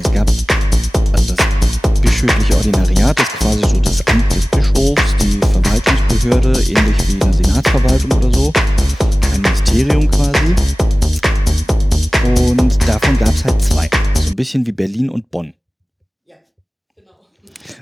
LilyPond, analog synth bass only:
\new Staff \with { instrumentName = "Analog synth bass" } { \clef bass \time 4/4 \key des \lydian \tempo 4 = 134 r8 bes,,8 r8 bes,,8 r8 bes,,8 r8 bes,,8 | r8 bes,,8 r8 bes,,8 r8 aes,,8 r8 bes,,8 | r8 f,,8 r8 f,,8 r8 f,,8 r8 f,,8 | r8 f,,8 r8 f,,8 r8 f,,8 r8 f,,8 |
r8 des,8 r8 des,8 r8 des,8 r8 des,8 | r8 des,8 r8 des,8 r8 aes,,8 r8 des,8 | r8 ees,8 r8 ees,8 r8 ees,8 r8 ees,8 | r8 ees,8 r8 ees,8 r8 ees,8 r8 ees,8 | }